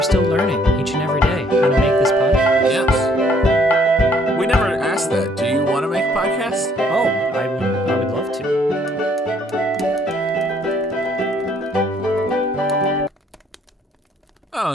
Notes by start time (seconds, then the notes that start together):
Already playing: A3 D4 F#4 D5
0.09 G2 G4 B4 D5 G5 B5, bombo low
0.39 B4 D5 G5 B5, bombo rim
0.51 B4 D5 B5
0.64 B3 D4 G4 B4 D5 G5 B5, bombo low
0.93 B3 D4 G4 B4 D5 G5 B5
1.07 B4 D5 B5
1.21 G4 B4 D5 G5 B5, bombo rim, bombo low
1.48 B3 D4 G4 B4 D5 G5 B5
1.63 B4 D5 B5, bombo rim
1.71 C5 E5
1.77 C3 E4 G4 C5 D5 E5 G5, bombo low
2.05 E4 C5 E5 G5, bombo rim
2.20 E4 C5 G5
2.32 C4 E4 G4 C5 E5 G5, bombo low
2.37 E5
2.46 bombo rim
2.60 C4 E4 G4 C5 E5 G5
2.64 C5
2.77 E4 C5 G5
2.88 E4 G4 A4 C5 E5 G5, bombo rim, bombo low
3.14 C4 E4 G4 C5 E5
3.19 E4 B4 D5 G5
3.30 E4 C5 G5, bombo rim
3.43 E3 E4 G4 B4 E5 G5, bombo rim, bombo low
3.48 E5
3.71 E4 B4 E5 G5, bombo rim
3.85 E4 B4 G5, bombo rim
3.99 B3 E4 G4 B4 E5 G5, bombo rim, bombo low
4.12 bombo rim
4.26 B3 E4 G4 B4 E5 G5, bombo rim
4.40 E4 B4 G5
4.53 E4 G4 B4 E5 G5, bombo rim, bombo low
4.82 B3 E4 G4 B4 E5 G5, bombo rim
4.97 E4 B4 G5, bombo rim
5.10 G2 G4 B4 D5 G5 B5
5.37 B3 D4 G4 B4 D5 G5 B5
5.53 B4 D5 B5
5.66 B3 D4 G4 B4 D5 G5 B5
5.94 D3 B4 D5 E5 G5 B5
6.09 B4 D5 B5
6.21 B3 D4 G4 B4 D5 G5 B5
6.48 B3 D4 G4 B4 D5 G5
6.52 B5
6.65 B4 D5 B5
6.76 C3 E4 G4 C5 E5 G5
7.03 C4 E4 G4 C5 E5 G5
7.19 E4 C5 G5
7.31 C4 E4 G4 C5 E5 G5
7.58 G2 E4 C5 E5 G5
7.63 B4
7.74 E4 C5 G5
7.86 C4 E4 G4 C5 E5 G5
8.13 C4 E4 G4 C5 E5 G5
8.28 E4 C5 G5
8.41 D3 A4 D5 F#5
8.47 A4
8.69 A3 D4 F#4 A4 D5 F#5
8.73 D5
8.85 D5 F#5
8.96 A3 D4 F#4 A4 D5 F#5
9.01 D5
9.25 A2 A4 D5 E5 F#5
9.39 D5 F#5
9.52 A3 D4 F#4 A4 D5 F#5
9.56 E5
9.79 A3 D4 F#4 A4 D5 F#5
9.93 D5 F#5
10.06 E3 E4 G4 B4 E5 G5
10.12 E5
10.34 B3 E4 G4 B4 E5 G5
10.49 E4 B4 G5
10.63 B3 E4 G4 B4 D5 E5 G5
10.90 B2 E4 B4 E5 G5
11.05 E4 B4 G5
11.18 B3 E4 G4 B4 E5 G5
11.45 B3 E4 G4 B4 E5 G5
11.61 E4 B4 G5
11.72 G2 G4 B4 D5 G5 B5
11.98 B3 D4 G4 E5
12.02 A4 B4 D5 G5 B5
12.16 B4 D5 B5
12.26 B3 D4 G4 B4
12.30 G4 B4 D5 G5 B5
12.54 D3 D5 G5
12.58 B4 D5 B5
12.71 B4 D5 B5
12.81 B3 D4 G4
12.85 G4 B4 D5 G5 B5